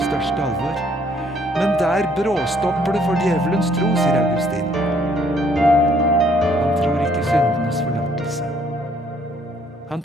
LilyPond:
\new Staff \with { instrumentName = "Harp" } { \time 3/4 \key bes \major \tempo 4 = 75 << { <c'' g''>8. bes''16 a''8. g''16 ees''4 | g''8. bes''16 a''8. g''16 ees''4 | d''8. g''16 f''8. ees''16 d''8. c''16 | c''4 bes'2 | } \\ { c,8 g8 c''8 ees'8 g'8 c''8 | c,8 f8 c''8 ees'8 f'8 c''8 | d,8 <d' bes'>8 ees,8 <c' g'>8 f,8 <a f'>8 | <bes, d bes f'>2. | } >> }